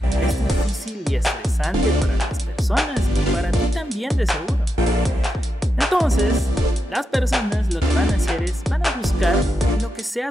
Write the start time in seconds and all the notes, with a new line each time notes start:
0.03 C2 A#3 C4 E4 G4 D5
0.12 closed hi-hat
0.22 C2 A#3 C4 E4 G4 D5
0.31 kick, open hi-hat
0.50 D1 C4 D4 F4 A4 D5, kick, closed hi-hat, crash
0.69 closed hi-hat
0.88 closed hi-hat
1.07 kick, closed hi-hat
1.26 clap, closed hi-hat
1.45 kick, closed hi-hat
1.64 closed hi-hat
1.74 D1 C4 D4 F4 A4 F5
1.82 D2 C4 D4 F4 A4 D5, open hi-hat
2.02 G1 B3 D4 F4 G4 D5, kick, closed hi-hat
2.21 clap, closed hi-hat
2.31 kick
2.40 closed hi-hat
2.59 kick, closed hi-hat
2.78 clap, closed hi-hat
2.96 G1 B3 D4 F4 G4 D5, kick, closed hi-hat
3.15 G1 B3 D4 F4 G4 D5, closed hi-hat
3.26 G1 B3 D4 F4 G4 F5
3.34 kick, open hi-hat
3.53 A#1 A#3 D4 F4 A4 D5, kick, closed hi-hat
3.73 closed hi-hat
3.91 closed hi-hat
4.10 kick, closed hi-hat
4.29 clap, closed hi-hat
4.48 kick, closed hi-hat
4.67 closed hi-hat
4.78 A#1 A#3 D4 F4 A4 G5
4.86 A#1 A#3 D4 F4 A4 D5, open hi-hat
5.05 C2 A#3 C4 E4 G4 C5, kick, closed hi-hat
5.24 clap, closed hi-hat
5.35 kick
5.43 closed hi-hat
5.62 kick, closed hi-hat
5.81 clap, closed hi-hat
6.00 kick, closed hi-hat
6.11 C2 A#3 C4 E4 G4 D5
6.19 closed hi-hat
6.30 C2 A#3 C4 E4 G4 D5
6.38 kick, open hi-hat
6.57 D1 C4 D4 F4 A4 D5, kick, closed hi-hat
6.76 closed hi-hat
6.95 closed hi-hat
7.14 kick, closed hi-hat
7.33 clap, closed hi-hat
7.52 kick, closed hi-hat
7.71 closed hi-hat
7.82 D2 C4 D4 F4 A4 F5
7.90 D2 C4 D4 F4 A4 D5, open hi-hat
8.09 G1 B3 D4 F4 G4 D5, kick, closed hi-hat
8.28 clap, closed hi-hat
8.38 kick
8.47 closed hi-hat
8.66 kick, closed hi-hat
8.85 clap, closed hi-hat
9.04 G1 B3 D4 F4 G4 D5, kick, closed hi-hat
9.23 G1 B3 D4 F4 G4 D5, closed hi-hat
9.33 G1 B3 D4 F4 G4 F5
9.42 kick, open hi-hat
9.61 A#1 A#3 D4 F4 A4 D5, kick, closed hi-hat
9.80 closed hi-hat
9.99 closed hi-hat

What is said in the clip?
es difícil y estresante para las personas y para ti también de seguro. Entonces, las personas lo que van a hacer es van a buscar lo que sea